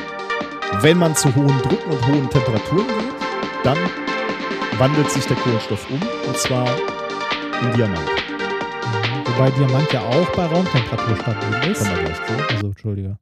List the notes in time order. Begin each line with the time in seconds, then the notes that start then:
Already playing: D3 G3 A#3 G4 A#4 D5 D6, riser
0.08 closed hi-hat
0.19 G4, open hi-hat
0.30 A#4 D5 D6, closed hi-hat
0.41 D3 G3 A#3 D4 G4, kick, snare, closed hi-hat
0.51 D4, closed hi-hat
0.62 D3 G3 A#3 G4 D#5 D#6, open hi-hat
0.68 closed hi-hat
0.73 G3, closed hi-hat
0.84 D3 G3 A#3 G4 A#4 A#5, kick, snare, closed hi-hat
0.95 D4, closed hi-hat
1.05 G4, open hi-hat
1.16 G4 A#4 A#5, closed hi-hat
1.27 D3 G3 A#3 G4, kick, snare, closed hi-hat
1.38 D4, closed hi-hat
1.48 D3 G3 A#3 G4 A#4 A#5, open hi-hat
1.59 D3 G3 A#3 G4, closed hi-hat
1.70 D3 G3 A#3 G4 A#4 A#5, kick, snare, closed hi-hat
1.81 closed hi-hat
1.92 G4, open hi-hat
2.02 G4 A#4 A#5, closed hi-hat
2.13 D3 G3 A#3 D4 G4, kick, snare, closed hi-hat
2.24 D4, closed hi-hat
2.35 D3 G3 A#3 G4 A4 C5 C6, open hi-hat
2.40 closed hi-hat
2.46 G3, closed hi-hat
2.56 A2 F3 G3 A3 C4 G4 A4 C5 C6, kick, snare, closed hi-hat
2.67 D4, closed hi-hat
2.78 G4, snare, open hi-hat
2.89 A4 C5 C6, closed hi-hat
3.00 A2 F3 A3 C4 G4, kick, snare, closed hi-hat
3.10 D4, closed hi-hat
3.21 A2 F3 A3 C4 G4 A4 C5 C6, snare, open hi-hat
3.32 A2 F3 A3 C4 G4, closed hi-hat
3.43 A2 F3 G3 A3 C4 G4 A4 C5 C6, kick, snare, closed hi-hat
3.54 D4, closed hi-hat
3.64 G4, snare, open hi-hat
3.75 A4 C5 C6, closed hi-hat
3.86 A2 F3 A3 C4 G4, kick, snare, closed hi-hat
3.97 D4, closed hi-hat
4.07 A2 F3 A3 C4 G4 A4 C5 C6, snare, open hi-hat
4.13 closed hi-hat
4.18 G4, closed hi-hat
4.29 A2 F3 G3 A3 C4 G4 A4 C5 C6, kick, snare, closed hi-hat
4.40 D4, snare, closed hi-hat
4.51 G4, snare, open hi-hat
4.61 A4 C5 C6, snare, closed hi-hat
4.72 A2 F3 G3 A3 C4 G4 A4 C5 C6, kick, snare, closed hi-hat
4.83 D4, snare, closed hi-hat
4.94 A2 F3 A3 C4 G4, snare, open hi-hat
5.05 A2 F3 A3 C4 G4 A4 C5 C6, snare, closed hi-hat
5.15 A2 F3 G3 A3 C4 G4 A4 C5 C6, kick, snare, closed hi-hat, swell
5.26 D4, snare, closed hi-hat
5.37 G3 A4 C5 C6, snare, open hi-hat
5.48 D4, snare, closed hi-hat
6.02 D3 G3 A#3 G4 A#4 D5 D6, kick, closed hi-hat, crash, sub drop
6.13 D4, closed hi-hat
6.23 G1 G4, open hi-hat
6.34 A#4 D5 D6, closed hi-hat
6.45 D3 G3 A#3 G4, kick, clap, closed hi-hat
6.56 D4, closed hi-hat
6.66 G1 D3 G3 A#3 G4 A#4 D5 D6, clap, open hi-hat
6.72 closed hi-hat
6.77 D3 G3 A#3 G4, closed hi-hat
6.88 D3 G3 A#3 G4 A#4 D5 D6, kick, closed hi-hat
6.99 closed hi-hat
7.10 G1 G4, open hi-hat
7.21 A#4 D5 D6, closed hi-hat
7.31 D3 G3 A#3 D4 G4, kick, clap, closed hi-hat
7.42 D4, closed hi-hat
7.53 G1 D3 G3 A#3 G4 D#5 D#6, open hi-hat
7.64 D2 G3, closed hi-hat
7.74 D3 G3 A#3 G4 A#4 A#5, kick, closed hi-hat
7.85 D4, closed hi-hat
7.96 G1 G4, open hi-hat
8.07 G4 A#4 A#5, closed hi-hat
8.18 D3 G3 A#3 G4, kick, clap, closed hi-hat
8.28 D4, closed hi-hat
8.39 G1 D3 G3 A#3 G4 A#4 A#5, open hi-hat
8.45 closed hi-hat
8.50 D3 G3 A#3 G4, closed hi-hat
8.61 D3 G3 A#3 G4 A#4 A#5, kick, closed hi-hat
8.72 closed hi-hat
8.82 G1 G4, open hi-hat
8.93 G4 A#4 A#5, closed hi-hat
9.04 D3 G3 A#3 D4 G4, kick, clap, closed hi-hat
9.15 D4, closed hi-hat
9.25 G1 D3 G3 A#3 G4 A4 C5 C6, open hi-hat
9.36 A1 G3, closed hi-hat
9.47 F3 G3 A3 C4 G4 A4 C5 C6, kick, closed hi-hat
9.58 D4, closed hi-hat
9.69 A1 G4, open hi-hat
9.79 A4 C5 C6, closed hi-hat
9.90 F3 A3 C4 G4, kick, clap, closed hi-hat
10.01 D4, closed hi-hat
10.12 A1 F3 A3 C4 G4 A4 C5 C6, clap, open hi-hat
10.17 closed hi-hat
10.23 F3 A3 C4 G4, closed hi-hat
10.33 F3 G3 A3 C4 G4 A4 C5 C6, kick, closed hi-hat
10.44 closed hi-hat
10.55 A1 G4, open hi-hat
10.66 A4 C5 C6, closed hi-hat
10.77 F3 A3 C4 D4 G4, kick, clap, closed hi-hat
10.87 D4, closed hi-hat
10.98 A1 F3 A3 C4 F4 G4 D5 D6, open hi-hat
11.09 F2 G3, closed hi-hat
11.20 F3 G3 A3 C4 G4 A4 F5 F6, kick, closed hi-hat
11.31 D4, closed hi-hat
11.41 A1 G4, open hi-hat
11.52 A4 F5 F6, closed hi-hat
11.63 F3 A3 C4 G4, kick, clap, closed hi-hat
11.74 D4, closed hi-hat
11.85 A1 F3 A3 C4 G4 A4 F5 F6, open hi-hat
11.90 closed hi-hat
11.95 F3 A3 C4 G4, closed hi-hat
12.06 F3 G3 A3 C4 G4 A4 F5 F6, kick, closed hi-hat
12.17 closed hi-hat
12.28 A2 G4, open hi-hat
12.39 C5 D#5 D#6, closed hi-hat
12.49 F3 A3 C4 D4 G4, kick, clap, closed hi-hat